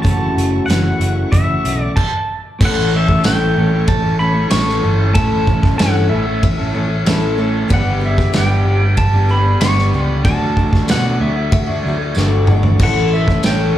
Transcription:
Already playing: clean electric guitar F#2 C#3 E3 A3 C#4 F#4, tonewheel organ A4 E5 F#5 C#6
0.02 picked electric bass F#1, twelve-string acoustic guitar F#2 C#3 E3 A3 C#4 F#4, pedal steel guitar A5, kick, closed hi-hat
0.36 picked electric bass F#1, closed hi-hat
0.66 picked electric bass F#1, twelve-string acoustic guitar F#2 C#3 E3 A3 C#4 F#4, pedal steel guitar F#5, closed hi-hat
0.71 snare
1.00 picked electric bass F#1, closed hi-hat
1.32 picked electric bass F#1, twelve-string acoustic guitar E3 A3 C#4 F#4, pedal steel guitar E5, kick, closed hi-hat
1.65 picked electric bass B1, twelve-string acoustic guitar E3 A3 C#4 F#4, closed hi-hat
1.82 pedal steel guitar D5
1.96 pedal steel guitar A5, kick, crash
2.59 picked electric bass A1, clean electric guitar A2 E3 A3 C#4 A4, tonewheel organ A4 C#5 E5 C#6, kick, crash
2.65 pedal steel guitar F#5
2.91 twelve-string acoustic guitar A3 C#4 A4
2.96 pedal steel guitar E5
3.07 clean electric guitar A3 C#4 A4, kick
3.24 picked electric bass A1, clean electric guitar A2 E3 A3 C#4 A4, pedal steel guitar G5, snare, ride bell, tambourine
3.56 picked electric bass A1, clean electric guitar E3 A3 C#4 A4
3.71 muted clean electric guitar stroke
3.88 picked electric bass A1, pedal steel guitar A5, kick, ride bell
4.02 clean electric guitar A3 C#4 A4
4.18 clean electric guitar E3 A3 C#4 A4, pedal steel guitar B5
4.33 muted clean electric guitar stroke
4.47 clean electric guitar A2 E3 A3 C#4 A4, pedal steel guitar C#6, ride bell
4.51 picked electric bass A1, snare, tambourine
4.69 snare
4.80 picked electric bass G1, clean electric guitar E3 A3 C#4 A4
5.12 picked electric bass A1, clean electric guitar A2 E3 A3 C#4 A4, pedal steel guitar A5, tonewheel organ B5, kick, ride bell
5.47 picked electric bass A1, twelve-string acoustic guitar A3 C#4 A4, kick
5.61 clean electric guitar A3 C#4 A4, kick, snare
5.76 clean electric guitar A2 E3 A3 C#4 A4, pedal steel guitar F#5, snare, ride bell, tambourine
5.81 picked electric bass G2
6.09 picked electric bass A1, clean electric guitar E3 A3 C#4 A4, pedal steel guitar E5
6.27 muted clean electric guitar stroke
6.43 picked electric bass A1, kick, ride bell
6.58 clean electric guitar A3 C#4 A4
6.72 picked electric bass A1, clean electric guitar E3 A3 C#4 A4
6.89 muted clean electric guitar stroke
7.05 picked electric bass A1, clean electric guitar A2 E3 A3 C#4 A4, snare, ride bell, tambourine
7.37 clean electric guitar E3 A3 C#4 A4
7.69 picked electric bass G1, clean electric guitar G2 D3 G3 B3 D4, tonewheel organ G4 B4 D5, kick, ride bell
7.73 clean electric guitar G4, pedal steel guitar F#5
8.00 twelve-string acoustic guitar G3 B3 D4 G4
8.05 pedal steel guitar E5
8.17 clean electric guitar G3 B3 D4 G4, kick, snare
8.33 picked electric bass G1, clean electric guitar G2 D3 G3 B3 D4 G4, pedal steel guitar G5, snare, ride bell, tambourine
8.65 picked electric bass G1, clean electric guitar G3 B3 D4 G4
8.83 muted clean electric guitar stroke
8.97 picked electric bass G1, pedal steel guitar A5, kick, ride bell
9.13 clean electric guitar G3 B3 D4 G4
9.29 clean electric guitar G3 B3 D4 G4, pedal steel guitar B5
9.46 muted clean electric guitar stroke
9.61 picked electric bass G1, clean electric guitar G2 D3 G3 B3 D4 G4, pedal steel guitar C#6, snare, ride bell, tambourine
9.78 snare
9.93 picked electric bass C#2, clean electric guitar G3 B3 D4 G4
10.07 pedal steel guitar B5
10.23 picked electric bass D2, clean electric guitar D3 F#3 A3 D4 F#4, tonewheel organ A4 F#5 D6, pedal steel guitar A5, kick, ride bell
10.57 picked electric bass D2, twelve-string acoustic guitar D4 F#4, kick
10.62 twelve-string acoustic guitar A3
10.71 clean electric guitar A3 D4 F#4, kick, snare
10.86 picked electric bass B2, clean electric guitar D3 F#3 A3 D4 F#4, snare, ride bell, tambourine
10.91 twelve-string acoustic guitar A3 F#4, pedal steel guitar F#5
11.18 picked electric bass D2, clean electric guitar F#3 A3 D4 F#4, pedal steel guitar E5
11.37 muted clean electric guitar stroke
11.52 picked electric bass D2, kick, ride bell
11.67 clean electric guitar A3 D4 F#4
11.82 picked electric bass D2, clean electric guitar F#3 A3 D4 F#4
11.88 twelve-string acoustic guitar A3 D4
11.99 muted clean electric guitar stroke
12.15 picked electric bass G1, clean electric guitar D3 F#3 A3 D4 F#4, snare, tambourine
12.21 twelve-string acoustic guitar F#4
12.47 clean electric guitar F#3 A3 D4 F#4, mid tom
12.63 floor tom
12.78 picked electric bass A1, clean electric guitar A2 E3 A3 C#4, tonewheel organ C#5 E5 C#6, kick, crash
12.82 clean electric guitar A4, pedal steel guitar F#5
13.13 twelve-string acoustic guitar A3 C#4 A4, pedal steel guitar E5
13.26 clean electric guitar A3 C#4 A4, kick, snare
13.42 picked electric bass A1, clean electric guitar A2 E3 A3 C#4 A4, pedal steel guitar G5, snare, ride bell, tambourine

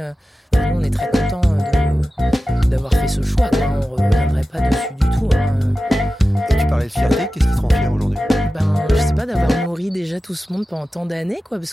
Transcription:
0.53 fingered electric bass G1, clean electric guitar A4 B4 F5, kick, closed hi-hat
0.83 muted clean electric guitar stroke, closed hi-hat
0.99 clean electric guitar A4 B4 F5, closed hi-hat
1.13 fingered electric bass G1, clean electric guitar A4 B4 F5, snare
1.30 closed hi-hat
1.43 fingered electric bass G2, muted clean electric guitar stroke, kick, closed hi-hat
1.58 clean electric guitar A4 B4 F5, closed hi-hat
1.72 fingered electric bass D2, clean electric guitar A4 B4 F5, kick, closed hi-hat
2.03 muted clean electric guitar stroke, closed hi-hat
2.18 fingered electric bass B1, clean electric guitar A4 B4 F5, closed hi-hat
2.32 muted clean electric guitar stroke, muted fingered electric bass stroke, snare
2.47 fingered electric bass A#1, clean electric guitar A4 B4 F5, closed hi-hat
2.62 muted clean electric guitar stroke, kick, closed hi-hat
2.77 muted clean electric guitar stroke, closed hi-hat
2.91 fingered electric bass G1, clean electric guitar A4 B4 F5, kick, closed hi-hat
3.08 closed hi-hat
3.22 muted clean electric guitar stroke, closed hi-hat
3.37 clean electric guitar A4 B4 F5, kick, closed hi-hat
3.51 fingered electric bass G1, clean electric guitar A4 B4 F5, snare
3.81 muted clean electric guitar stroke, closed hi-hat
3.98 fingered electric bass G2, clean electric guitar A4 B4 F5, closed hi-hat
4.10 fingered electric bass D2, clean electric guitar A4 B4 F5, kick, closed hi-hat
4.29 closed hi-hat
4.41 muted clean electric guitar stroke, closed hi-hat
4.57 fingered electric bass B1, clean electric guitar A4 B4 F5, closed hi-hat
4.70 clean electric guitar A4 B4 F5, snare
4.86 muted clean electric guitar stroke
5.01 fingered electric bass A#1, clean electric guitar A4 B4 G5, kick, closed hi-hat
5.17 fingered electric bass G#1, muted clean electric guitar stroke, closed hi-hat
5.30 fingered electric bass G1, clean electric guitar A4 B4 F5, kick, closed hi-hat
5.47 closed hi-hat
5.61 muted clean electric guitar stroke, closed hi-hat
5.75 clean electric guitar A4 B4 F5, closed hi-hat
5.90 fingered electric bass G1, clean electric guitar A4 B4 F5, snare
6.19 fingered electric bass G2, muted clean electric guitar stroke, kick, closed hi-hat
6.35 clean electric guitar A4 B4 F5, closed hi-hat
6.49 fingered electric bass D2, clean electric guitar A4 B4 F5, kick, closed hi-hat
6.80 muted clean electric guitar stroke, closed hi-hat
6.95 fingered electric bass B1, clean electric guitar A4 B4 F5, closed hi-hat
7.09 clean electric guitar A4 B4 F5, snare
7.25 muted clean electric guitar stroke
7.40 fingered electric bass A#1, clean electric guitar A4 B4 G5, kick, closed hi-hat
7.56 fingered electric bass G#1, muted clean electric guitar stroke, closed hi-hat
7.70 fingered electric bass G1, clean electric guitar A4 B4 F5, kick, closed hi-hat
8.00 muted clean electric guitar stroke, closed hi-hat
8.16 clean electric guitar A4 B4 F5, closed hi-hat
8.29 fingered electric bass G1, clean electric guitar A4 B4 F5, snare
8.59 fingered electric bass G2, muted clean electric guitar stroke, snare, closed hi-hat
8.75 clean electric guitar A4 B4 F5, closed hi-hat
8.89 fingered electric bass D2, clean electric guitar A4 B4 F5, kick, closed hi-hat
9.18 muted clean electric guitar stroke, closed hi-hat
9.34 fingered electric bass B1, clean electric guitar A4 B4 F5, closed hi-hat
9.48 clean electric guitar A4 B4 F5, snare

